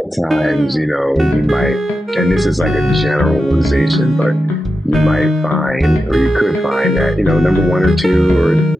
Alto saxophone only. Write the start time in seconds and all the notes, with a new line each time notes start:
0.31 D#4
1.20 F#4
1.49 G#4
2.08 A#4
2.36 G#4
2.66 F#4
3.25 D#4
3.39 C#4
4.94 D#4
5.83 F#4
6.13 G#4
6.71 A#4
7.00 G#4
7.29 F#4
7.87 G#4
8.04 A#4